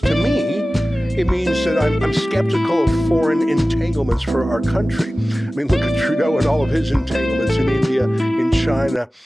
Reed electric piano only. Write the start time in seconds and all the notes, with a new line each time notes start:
0.03 G3 B3 C4 E4
1.46 G3 A3 C4 E4
2.87 G3 B3 C4 E4
4.27 G3 B3 C4 E4
5.69 G3 B3 C4 E4
7.10 G3 A3 C4 E4
8.52 G3 B3 C4 E4